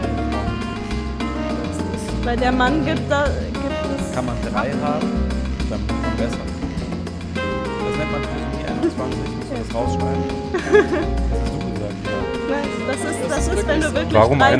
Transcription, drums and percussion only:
0.03 high bongo, long guiro, maracas
0.17 high bongo, high conga, high timbale, maracas
0.32 high bongo, high conga, high timbale, short guiro, maracas
0.47 high bongo, short guiro, maracas
0.61 high bongo, high conga, high timbale, long guiro, maracas
0.76 high conga, high timbale, maracas
0.91 high bongo, low bongo, high conga, high timbale, short guiro, maracas
1.05 high bongo, high conga, short guiro, maracas
1.20 high bongo, high conga, high timbale, long guiro, maracas
1.35 high bongo, high conga, maracas
1.49 high bongo, high conga, high timbale, short guiro, maracas
1.64 high bongo, high conga, low conga, high timbale, short guiro, maracas
1.79 high bongo, high conga, long guiro, maracas
1.94 high bongo, high conga, high timbale, maracas
2.08 high bongo, low bongo, high conga, high timbale, low timbale, short guiro, maracas
2.23 high conga, high timbale, short guiro, maracas
2.38 high bongo, high conga, long guiro, maracas
2.52 high bongo, high conga, high timbale, maracas
2.67 high bongo, high conga, high timbale, short guiro, maracas
2.82 high bongo, short guiro, maracas
2.96 high bongo, high conga, high timbale, long guiro, maracas
3.11 high conga, high timbale, maracas
3.26 high bongo, low bongo, high conga, high timbale, short guiro, maracas
3.40 high bongo, high conga, short guiro, maracas
3.55 high bongo, high conga, high timbale, long guiro, maracas
3.70 high bongo, high conga, maracas
3.84 high bongo, high conga, high timbale, short guiro, maracas
3.99 high bongo, high conga, low conga, high timbale, short guiro, maracas
4.14 high bongo, high conga, long guiro, maracas
4.28 high bongo, high conga, high timbale, maracas
4.43 high bongo, low bongo, high conga, high timbale, low timbale, short guiro, maracas
4.57 high conga, high timbale, short guiro, maracas
4.72 high bongo, high conga, long guiro, maracas
4.87 high bongo, high conga, high timbale, maracas
5.01 high bongo, high conga, high timbale, short guiro, maracas
5.16 high bongo, short guiro, maracas
5.30 high bongo, high conga, high timbale, long guiro, maracas
5.45 high conga, high timbale, maracas
5.60 high bongo, low bongo, high conga, high timbale, short guiro, maracas
5.74 high bongo, high conga, short guiro, maracas
5.89 high bongo, high conga, high timbale, long guiro, maracas
6.04 high bongo, high conga, maracas
6.18 high bongo, high conga, high timbale, short guiro, maracas
6.33 high bongo, high conga, low conga, high timbale, short guiro, maracas
6.47 high bongo, high conga, long guiro, maracas
6.62 low bongo, high conga, high timbale, maracas
6.77 low bongo, high conga, short guiro, maracas
6.81 low timbale
6.92 low bongo, high conga, low timbale, short guiro, maracas
7.06 high bongo, long guiro, maracas
7.21 high bongo, high conga, high timbale, maracas
7.36 high bongo, high conga, high timbale, low timbale, short guiro, maracas
7.50 high conga, short guiro, maracas
7.65 high bongo, high conga, high timbale, long guiro, maracas
7.80 high bongo, high conga, high timbale, maracas
7.94 high bongo, low bongo, high conga, high timbale, low timbale, short guiro, maracas
8.09 high bongo, high conga, short guiro, maracas
8.23 high bongo, high conga, high timbale, long guiro, maracas
8.38 high bongo, high conga, high timbale
8.53 high bongo, high conga, low timbale, short guiro, maracas
8.68 high conga, high timbale, short guiro, maracas
8.82 high bongo, high conga, long guiro, maracas
8.97 high bongo, high conga, maracas
9.12 high bongo, low bongo, high conga, high timbale, low timbale, short guiro, maracas
9.26 high conga, high timbale, short guiro, maracas
9.41 high bongo, high conga, long guiro, maracas
9.56 high bongo, high conga, high timbale, maracas
9.70 high bongo, high conga, high timbale, low timbale, short guiro, maracas
9.85 high conga, short guiro, maracas
10.00 high bongo, high conga, high timbale, long guiro, maracas
10.15 high bongo, high conga, high timbale
10.29 high bongo, low bongo, high conga, high timbale, low timbale, short guiro, maracas
10.44 high bongo, high conga, short guiro, maracas
10.58 high bongo, high conga, high timbale, long guiro, maracas
10.73 high bongo, high conga, high timbale, maracas
10.88 high bongo, high conga, low timbale, short guiro, maracas
11.02 high conga, high timbale, short guiro, maracas
11.17 high bongo, low conga, long guiro, maracas
11.32 high bongo, low conga
11.46 high bongo, low bongo, low conga, high timbale, low timbale, short guiro, maracas
11.61 low conga, high timbale, short guiro, maracas
11.76 high bongo, high conga, long guiro, maracas
11.90 high bongo, high conga, high timbale, maracas
12.05 high bongo, high conga, high timbale, low timbale, short guiro, maracas
12.20 short guiro, maracas
12.34 high bongo, high conga, high timbale, long guiro, maracas
12.49 high bongo, high conga, high timbale
12.64 high bongo, low bongo, high conga, high timbale, low timbale, short guiro, maracas
12.78 high bongo, high conga, short guiro, maracas
12.93 high bongo, high conga, high timbale, long guiro, maracas
13.08 high bongo, high conga, high timbale, maracas
13.23 high bongo, high conga, low timbale, short guiro, maracas
13.37 high conga, high timbale, short guiro, maracas
13.52 high bongo, high conga, long guiro, maracas
13.67 high bongo, high conga
13.81 high bongo, low bongo, high conga, high timbale, low timbale, short guiro, maracas
13.96 high conga, high timbale, short guiro, maracas
14.11 high bongo, high conga, long guiro, maracas
14.25 high bongo, high conga, high timbale
14.40 high bongo, high conga, high timbale, low timbale, short guiro, maracas
14.54 high conga, short guiro, maracas

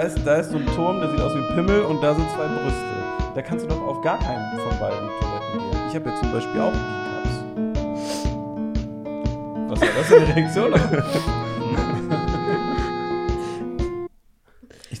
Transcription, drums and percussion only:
0.17 kick
0.67 kick
1.18 kick
1.68 kick
2.19 kick
2.69 kick
3.20 kick
3.70 kick
4.21 kick
4.71 kick
5.22 kick
5.73 kick
6.23 kick
6.74 kick
7.25 kick
7.75 kick
8.25 kick
8.75 kick
9.26 kick
9.76 kick
10.26 kick
10.77 kick
11.27 kick
11.78 kick
12.28 kick
12.78 kick
13.29 kick
13.79 kick

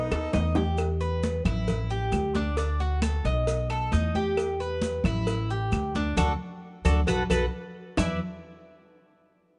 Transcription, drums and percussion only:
0.11 cowbell, high bongo, high conga, claves, maracas
0.33 cowbell, low bongo, high conga, maracas
0.55 low bongo, high conga, maracas
0.78 cowbell, claves, maracas
1.01 high conga, maracas
1.23 cowbell, high conga, maracas
1.45 cowbell, low conga, claves, maracas
1.68 cowbell, high conga, low conga, maracas
1.90 high conga, maracas
2.12 cowbell, high conga, claves, maracas
2.35 cowbell, high conga, maracas
2.57 cowbell, high conga, maracas
2.80 high conga, maracas
3.02 cowbell, high conga, claves, maracas
3.25 cowbell, high conga, maracas
3.47 cowbell, high conga, maracas
3.70 cowbell, high conga, claves, maracas
3.92 cowbell, high conga, maracas
4.15 high conga, maracas
4.37 cowbell, high conga, claves, maracas
4.60 high conga, maracas
4.82 cowbell, high conga, maracas
5.04 cowbell, low conga, claves, maracas
5.27 cowbell, high conga, maracas
5.50 high conga, maracas
5.72 cowbell, high conga, claves, maracas
5.95 cowbell, high conga, maracas
6.17 cowbell, low conga, claves, maracas
6.85 cowbell, low conga, claves, maracas
7.07 cowbell, low conga, claves, maracas
7.30 cowbell, low conga, claves, maracas
7.97 low bongo, low conga, claves, maracas

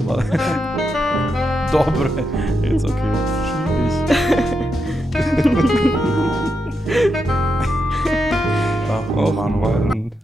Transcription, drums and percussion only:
0.08 open hi-hat
0.34 kick
0.48 closed hi-hat
0.88 closed hi-hat
1.28 open hi-hat
1.67 closed hi-hat
1.82 snare
1.95 snare, open hi-hat
2.08 open hi-hat
2.48 open hi-hat
2.87 closed hi-hat
3.14 snare, open hi-hat
3.26 closed hi-hat
3.52 open hi-hat
3.66 open hi-hat
4.07 closed hi-hat
4.32 open hi-hat
4.46 closed hi-hat
4.72 snare, open hi-hat
4.87 open hi-hat
5.12 kick, ride
5.52 kick, open hi-hat
5.67 closed hi-hat
6.06 open hi-hat
6.31 snare
6.45 closed hi-hat
6.71 open hi-hat
6.86 open hi-hat
7.25 open hi-hat
7.64 closed hi-hat
7.91 open hi-hat
8.05 closed hi-hat
8.31 snare, ride
8.85 open hi-hat
9.10 kick
9.26 closed hi-hat
9.65 open hi-hat
9.90 kick

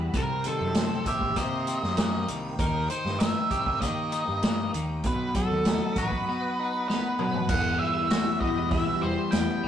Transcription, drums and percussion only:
0.14 kick, closed hi-hat, tambourine
0.44 closed hi-hat, tambourine
0.74 snare, closed hi-hat, tambourine
1.06 kick, closed hi-hat, tambourine
1.21 kick
1.36 kick, closed hi-hat, tambourine
1.67 closed hi-hat, tambourine
1.83 snare
1.97 snare, closed hi-hat, tambourine
2.28 closed hi-hat
2.59 kick, closed hi-hat, tambourine
2.90 closed hi-hat, tambourine
3.06 snare
3.20 snare, closed hi-hat, tambourine
3.51 kick, closed hi-hat, tambourine
3.66 kick
3.82 kick, closed hi-hat, tambourine
4.12 closed hi-hat, tambourine
4.42 snare, closed hi-hat, tambourine
4.74 closed hi-hat, tambourine
5.04 kick, closed hi-hat, tambourine
5.35 kick, closed hi-hat, tambourine
5.65 snare, closed hi-hat, tambourine
5.96 kick, closed hi-hat, tambourine
6.11 kick
6.89 snare
7.19 mid tom
7.34 floor tom
7.49 kick, crash
8.10 snare, open hi-hat, tambourine
8.41 kick
8.71 kick, open hi-hat
9.32 snare, open hi-hat, tambourine

